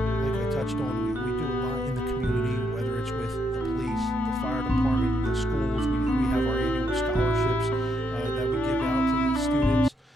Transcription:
Already playing: upright bass A1, viola A3
0.06 vibraphone G4
0.33 viola G3, vibraphone A4
0.61 viola A3, vibraphone D4
0.88 vibraphone E4
1.15 viola B3, vibraphone F#4
1.43 vibraphone G4
1.69 vibraphone B4
1.96 viola B3, vibraphone G4
2.24 upright bass A1, viola A3, vibraphone F#4
2.51 vibraphone G4
2.79 viola C4
3.05 vibraphone A4
3.33 vibraphone G4
3.53 viola C4
3.60 viola B3, vibraphone E4
3.87 vibraphone A3
4.42 vibraphone D4
4.69 upright bass A1, vibraphone C4
4.97 vibraphone E4
5.24 viola A3, vibraphone F#4
5.51 vibraphone E4
5.78 vibraphone D4
6.07 viola B3, vibraphone C4
6.33 viola C4, vibraphone G4
6.61 vibraphone E4
6.88 viola D4, vibraphone F#4
7.15 upright bass A1, viola E4, vibraphone F#4
7.43 vibraphone G4
7.72 viola C4
7.98 vibraphone A4
8.25 vibraphone G4
8.52 viola D4, vibraphone E4
8.80 vibraphone C4, viola E4
9.35 vibraphone D4, viola D4
9.62 upright bass A1, vibraphone C4

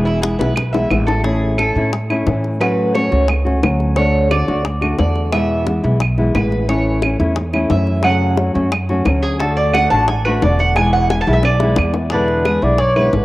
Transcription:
Already playing: upright bass E1, nylon-string guitar B2 E3 G#3 B3 E4
0.05 cuban tres E4, high bongo
0.22 nylon-string guitar E3 G#3 B3 E4, cuban tres G#4, high bongo
0.39 upright bass B1, nylon-string guitar E3 G#3 B3 E4, cuban tres B4, high bongo
0.56 muted nylon-string guitar stroke, high bongo, claves
0.73 nylon-string guitar E3 G#3 B3 E4, cuban tres E5, low bongo
0.90 upright bass A1, nylon-string guitar E3 G#3 B3 E4, low bongo, claves
1.07 cuban tres A4, low bongo
1.24 nylon-string guitar E3 A3 C#4 E4, cuban tres G#4, high bongo
1.58 nylon-string guitar E3 A3 C#4 E4, cuban tres A4, high bongo, claves
1.75 upright bass A2, nylon-string guitar A3 C#4 E4, high bongo
1.93 muted nylon-string guitar stroke, high bongo
2.10 nylon-string guitar A3 C#4 E4, high bongo, claves
2.27 upright bass A2, nylon-string guitar E3 A3 C#4 E4, high bongo, low bongo
2.44 high bongo
2.60 nylon-string guitar F#3 A3 C#4 F#4, cuban tres B4, high bongo, claves
2.94 nylon-string guitar F#3 A3 C#4 F#4, cuban tres C#5, high bongo
3.11 upright bass C#2, nylon-string guitar A3 C#4 F#4, high bongo
3.28 muted nylon-string guitar stroke, high bongo, claves
3.45 nylon-string guitar A3 C#4 F#4, high bongo
3.62 upright bass D2, nylon-string guitar F#3 A3 C#4 F#4, high bongo, low bongo, claves
3.80 high bongo
3.96 nylon-string guitar D3 A3 D4 F#4, cuban tres C#5, high bongo
4.31 nylon-string guitar D3 A3 D4 F#4, cuban tres D5, high bongo, claves
4.48 upright bass D2, nylon-string guitar A3 D4 F#4, high bongo
4.65 muted nylon-string guitar stroke, high bongo
4.81 nylon-string guitar A3 D4 F#4, high bongo, claves
4.98 upright bass E2, nylon-string guitar D3 A3 D4 F#4, cuban tres D5, high bongo, low bongo
5.16 high bongo
5.32 nylon-string guitar B2 E3 G#3 B3 E4, cuban tres E5, high bongo, claves
5.67 nylon-string guitar E3 G#3 B3 E4, high bongo
5.83 upright bass B1, nylon-string guitar E3 G#3 B3 E4, high bongo
6.00 muted nylon-string guitar stroke, high bongo, claves
6.18 nylon-string guitar E3 G#3 B3 E4, high bongo
6.35 upright bass A1, nylon-string guitar E3 G#3 B3 E4, cuban tres B4, high bongo, low bongo, claves
6.52 high bongo
6.68 nylon-string guitar E3 A3 C#4 E4, cuban tres C#5, high bongo
7.02 nylon-string guitar E3 A3 C#4 E4, high bongo, claves
7.19 upright bass E2, nylon-string guitar A3 C#4 E4, high bongo
7.36 muted nylon-string guitar stroke, high bongo
7.53 nylon-string guitar A3 C#4 E4, high bongo, claves
7.70 upright bass F#2, nylon-string guitar E3 A3 C#4 E4, cuban tres E5, high bongo, low bongo
7.87 high bongo
8.03 nylon-string guitar C#3 F#3 A3 C#4 F#4, cuban tres F#5, high bongo, claves
8.37 nylon-string guitar F#3 A3 C#4 F#4, high bongo
8.54 upright bass F#2, nylon-string guitar F#3 A3 C#4 F#4, high bongo
8.72 muted nylon-string guitar stroke, high bongo, claves
8.89 nylon-string guitar F#3 A3 C#4 F#4, high bongo
9.05 upright bass D2, nylon-string guitar F#3 A3 C#4 F#4, high bongo, low bongo, claves
9.23 cuban tres G#4, high bongo
9.39 nylon-string guitar D3 A3 D4 F#4, cuban tres A4, high bongo
9.57 cuban tres D5
9.74 nylon-string guitar D3 A3 D4 F#4, cuban tres F#5, high bongo, claves
9.90 upright bass A1, nylon-string guitar A3 D4 F#4, cuban tres A5, high bongo
10.08 cuban tres G#5, muted nylon-string guitar stroke, high bongo
10.25 nylon-string guitar A3 D4 F#4, cuban tres B4, high bongo, claves
10.42 upright bass E1, nylon-string guitar D3 A3 D4 F#4, cuban tres D5, high bongo, low bongo
10.59 cuban tres F#5, high bongo
10.76 nylon-string guitar B2 E3 G#3 B3 E4, cuban tres G#5, high bongo, claves
10.93 cuban tres F#5
11.10 nylon-string guitar E3 G#3 B3 E4, cuban tres G#5, high bongo
11.21 cuban tres A5
11.27 upright bass B1, nylon-string guitar E3 G#3 B3 E4, high bongo
11.33 cuban tres E5
11.43 cuban tres D5, muted nylon-string guitar stroke, high bongo, claves
11.60 nylon-string guitar E3 G#3 B3 E4, high bongo
11.76 upright bass E2, nylon-string guitar E3 G#3, low bongo, claves
11.80 nylon-string guitar B3 E4
11.94 low bongo
12.10 nylon-string guitar B2 D3 G#3 B3 E4, cuban tres D4, muted trumpet B4, high bongo
12.28 high bongo
12.45 nylon-string guitar D3 G#3 B3 E4, cuban tres G#4, high bongo, claves
12.62 upright bass B1, nylon-string guitar D3 G#3 B3 E4, muted trumpet D5, high bongo
12.78 muted trumpet C#5, cuban tres D5, muted nylon-string guitar stroke, high bongo
12.96 nylon-string guitar D3 G#3 B3 E4, cuban tres B4, claves
13.13 upright bass A1, nylon-string guitar D3 G#3 B3 E4, high bongo, low bongo

